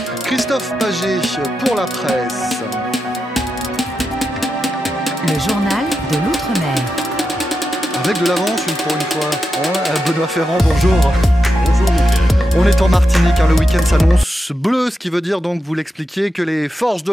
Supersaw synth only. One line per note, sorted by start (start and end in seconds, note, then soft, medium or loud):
0.06 0.25 A#3 medium
0.06 0.25 F4 medium
0.06 0.25 C5 medium
0.06 0.25 C#5 medium
0.06 0.25 F5 medium
0.28 0.36 A#3 medium
0.28 0.36 F4 medium
0.28 0.36 C5 medium
0.28 0.36 C#5 medium
0.28 0.36 G#5 loud
0.38 0.57 B3 medium
0.38 0.57 F#4 medium
0.38 0.57 C#5 medium
0.38 0.57 D#5 medium
0.38 0.57 G#5 medium
0.59 0.89 B3 medium
0.59 0.89 F#4 medium
0.59 0.89 C#5 medium
0.59 0.89 D#5 medium
0.59 0.89 G#5 medium
0.91 1.10 B3 medium
0.91 1.10 F#4 medium
0.91 1.10 C#5 medium
0.91 1.10 D#5 medium
0.91 1.10 C#6 medium
1.13 1.22 B3 medium
1.13 1.22 F#4 medium
1.13 1.22 C#5 medium
1.13 1.22 D#5 medium
1.13 1.22 G#5 medium
1.23 1.42 B3 medium
1.23 1.42 F#4 medium
1.23 1.42 C#5 medium
1.23 1.42 D#5 medium
1.23 1.42 G#5 loud
1.45 1.64 B3 loud
1.45 1.64 F#4 medium
1.45 1.64 C#5 medium
1.45 1.64 D#5 medium
1.45 1.64 G#5 loud
1.77 1.95 B3 medium
1.77 1.95 F#4 medium
1.77 1.95 C#5 medium
1.77 1.95 D#5 medium
1.77 1.95 F#5 medium
1.98 2.06 B3 medium
1.98 2.06 F#4 medium
1.98 2.06 C#5 medium
1.98 2.06 D#5 medium
1.98 2.06 G#5 medium
2.08 2.27 B3 medium
2.08 2.27 F#4 medium
2.08 2.27 C#5 medium
2.08 2.27 D#5 medium
2.08 2.27 G#5 medium
2.30 2.59 B3 medium
2.30 2.59 F#4 medium
2.30 2.59 C#5 medium
2.30 2.59 D#5 medium
2.30 2.59 G#5 medium
2.62 2.81 B3 medium
2.62 2.81 F#4 medium
2.62 2.80 C#5 medium
2.62 2.81 D#5 medium
2.62 2.81 C#6 medium
2.83 2.92 B3 medium
2.83 2.92 F#4 medium
2.83 2.92 C#5 medium
2.83 2.92 D#5 medium
2.83 2.92 G#5 medium
2.94 3.12 B3 medium
2.94 3.12 F#4 medium
2.94 3.12 C#5 medium
2.94 3.12 D#5 medium
2.94 3.12 G#5 loud
3.15 3.44 B3 medium
3.15 3.44 F#4 medium
3.15 3.44 C#5 medium
3.15 3.44 D#5 medium
3.15 3.44 B5 medium
3.47 3.66 B3 medium
3.47 3.66 F#4 medium
3.47 3.66 C#5 medium
3.47 3.66 D#5 medium
3.47 3.66 G#5 loud
3.68 3.76 B3 medium
3.68 3.76 F#4 medium
3.68 3.76 C#5 medium
3.68 3.76 D#5 medium
3.68 3.76 C#6 medium
3.79 3.97 C4 medium
3.79 3.97 G4 medium
3.79 3.97 D5 medium
3.79 3.97 E5 medium
3.79 3.97 A#5 medium
4.00 4.29 C4 medium
4.00 4.29 G4 medium
4.00 4.29 D5 medium
4.00 4.29 E5 medium
4.00 4.29 A#5 medium
4.32 4.51 C4 medium
4.32 4.51 G4 medium
4.32 4.51 D5 medium
4.32 4.51 E5 medium
4.32 4.51 A#5 medium
4.53 4.62 C4 medium
4.53 4.62 G4 medium
4.53 4.62 D5 medium
4.53 4.62 E5 medium
4.53 4.62 A#5 medium
4.64 4.83 C4 medium
4.64 4.83 G4 medium
4.64 4.83 D5 medium
4.64 4.83 E5 medium
4.64 4.83 A#5 medium
4.85 5.15 C4 medium
4.85 5.15 G4 medium
4.85 5.15 D5 medium
4.85 5.15 E5 medium
4.85 5.15 A#5 medium
5.17 5.36 C4 medium
5.17 5.36 G4 medium
5.17 5.36 D5 medium
5.17 5.36 E5 medium
5.17 5.36 A#5 medium
5.38 5.47 C4 medium
5.38 5.47 G4 medium
5.38 5.47 D5 medium
5.38 5.47 E5 medium
5.38 5.47 A#5 medium
5.49 5.68 C4 medium
5.49 5.68 G4 medium
5.49 5.68 D5 medium
5.49 5.68 E5 medium
5.49 5.68 A#5 medium
5.70 6.00 C4 medium
5.70 6.00 G4 medium
5.70 6.00 D5 medium
5.70 6.00 E5 medium
5.70 6.00 A#5 medium
6.02 6.21 C4 medium
6.02 6.21 G4 medium
6.02 6.21 D5 medium
6.02 6.21 E5 medium
6.02 6.21 A#5 medium
6.23 6.32 C4 medium
6.23 6.32 G4 medium
6.23 6.32 D5 medium
6.23 6.32 E5 medium
6.23 6.32 A#5 medium
6.34 6.53 C4 medium
6.34 6.53 G4 medium
6.34 6.53 D5 medium
6.34 6.53 E5 medium
6.34 6.53 A#5 medium
6.55 6.85 C4 medium
6.55 6.85 G4 medium
6.55 6.85 D5 medium
6.55 6.85 E5 medium
6.55 6.85 A#5 medium
6.87 7.06 C4 medium
6.87 7.06 G4 medium
6.87 7.06 D5 medium
6.87 7.06 E5 medium
6.87 7.06 A#5 medium
7.08 7.17 C4 medium
7.08 7.17 G4 medium
7.08 7.17 D5 medium
7.08 7.17 E5 medium
7.08 7.17 A#5 medium
7.19 7.38 C4 medium
7.19 7.38 F#4 medium
7.19 7.38 C#5 medium
7.19 7.38 D#5 medium
7.19 7.38 A5 medium
7.40 7.60 C4 medium
7.40 7.60 F#4 medium
7.40 7.60 C#5 medium
7.40 7.60 D#5 medium
7.40 7.60 A5 medium
7.62 7.80 C4 medium
7.62 7.80 F#4 medium
7.62 7.80 C#5 medium
7.62 7.80 D#5 medium
7.62 7.80 A5 medium
7.83 8.03 C4 medium
7.83 8.03 F#4 medium
7.83 8.03 C#5 medium
7.83 8.03 D#5 medium
7.83 8.03 A5 medium
8.04 8.23 C4 medium
8.04 8.23 F#4 medium
8.04 8.23 C#5 medium
8.04 8.23 D#5 medium
8.04 8.23 A5 medium
8.26 8.45 C4 medium
8.26 8.45 F#4 medium
8.26 8.45 C#5 medium
8.26 8.45 D#5 medium
8.26 8.45 A5 medium
8.47 8.66 C4 medium
8.47 8.66 F#4 medium
8.47 8.66 C#5 medium
8.47 8.66 D#5 medium
8.47 8.66 A5 medium
8.68 8.88 C4 medium
8.68 8.88 F#4 medium
8.68 8.88 C#5 medium
8.68 8.88 D#5 medium
8.68 8.88 A5 medium
8.89 9.08 C4 medium
8.89 9.08 F#4 medium
8.89 9.08 C#5 medium
8.89 9.08 D#5 medium
8.89 9.08 A5 medium
9.11 9.29 C4 medium
9.11 9.29 F#4 medium
9.11 9.29 C#5 medium
9.11 9.29 D#5 medium
9.11 9.29 A5 medium
9.32 9.51 C4 medium
9.32 9.51 F#4 medium
9.32 9.51 C#5 medium
9.32 9.51 D#5 medium
9.32 9.51 A5 medium
9.53 9.72 C4 medium
9.53 9.72 F#4 medium
9.53 9.72 C#5 medium
9.53 9.72 D#5 medium
9.53 9.72 A5 medium
9.74 9.93 C4 medium
9.74 9.93 F#4 medium
9.74 9.93 C#5 medium
9.74 9.93 D#5 medium
9.74 9.93 A5 medium
9.96 10.14 C4 medium
9.96 10.14 F#4 medium
9.96 10.14 C#5 medium
9.96 10.14 D#5 medium
9.96 10.14 A5 medium
10.17 10.36 C4 medium
10.17 10.36 F#4 medium
10.17 10.36 C#5 medium
10.17 10.36 D#5 medium
10.17 10.36 A5 medium
10.38 10.57 C4 medium
10.38 10.57 F#4 medium
10.38 10.57 C#5 medium
10.38 10.57 D#5 medium
10.38 10.57 A5 medium
10.60 10.78 A#3 medium
10.60 10.78 F4 medium
10.60 10.78 C5 medium
10.60 10.78 C#5 medium
10.60 10.78 G#5 medium
10.81 11.10 A#3 medium
10.81 11.10 F4 medium
10.81 11.10 C5 medium
10.81 11.10 C#5 medium
10.81 11.10 G#5 medium
11.13 11.32 A#3 medium
11.13 11.32 F4 medium
11.13 11.32 C5 medium
11.13 11.32 C#5 medium
11.13 11.32 C6 medium
11.34 11.43 A#3 medium
11.34 11.43 F4 medium
11.34 11.43 C5 medium
11.34 11.43 C#5 medium
11.34 11.43 G#5 medium
11.45 11.63 A#3 medium
11.45 11.63 F4 medium
11.45 11.63 C5 medium
11.45 11.63 C#5 medium
11.45 11.63 G#5 loud
11.66 11.95 A#3 medium
11.66 11.95 F4 medium
11.66 11.95 C5 medium
11.66 11.95 C#5 medium
11.66 11.95 A#5 medium
11.98 12.17 A#3 medium
11.98 12.17 F4 medium
11.98 12.17 C5 medium
11.98 12.17 C#5 medium
11.98 12.17 G#5 loud
12.19 12.27 A#3 medium
12.19 12.27 F4 medium
12.19 12.27 C5 medium
12.19 12.27 C#5 medium
12.19 12.27 C6 loud
12.29 12.48 A#3 medium
12.29 12.48 F4 medium
12.29 12.48 C5 medium
12.29 12.48 C#5 medium
12.29 12.48 G#5 medium
12.51 12.80 A#3 medium
12.51 12.80 F4 medium
12.51 12.80 C5 medium
12.51 12.80 C#5 medium
12.51 12.80 G#5 medium
12.83 13.02 A#3 medium
12.83 13.02 F4 medium
12.83 13.02 C5 medium
12.83 13.02 C#5 medium
12.83 13.02 C6 medium
13.04 13.13 A#3 medium
13.04 13.13 F4 medium
13.04 13.13 C5 medium
13.04 13.13 C#5 medium
13.04 13.13 G#5 loud
13.15 13.34 A#3 medium
13.15 13.34 F4 medium
13.15 13.34 C5 medium
13.15 13.34 C#5 medium
13.15 13.34 G#5 loud
13.36 13.66 A#3 medium
13.36 13.66 F4 medium
13.36 13.66 C5 medium
13.36 13.66 C#5 medium
13.36 13.66 A#5 medium
13.68 13.87 A#3 medium
13.68 13.87 F4 medium
13.68 13.87 C5 medium
13.68 13.87 C#5 medium
13.68 13.87 G#5 loud
13.89 13.97 A#3 medium
13.89 13.97 F4 medium
13.89 13.97 C5 medium
13.89 13.97 C#5 medium
13.89 13.97 C6 loud
14.00 14.19 B3 medium
14.00 14.19 F#4 medium
14.00 14.19 C#5 medium
14.00 14.19 D#5 medium
14.00 14.19 G#5 medium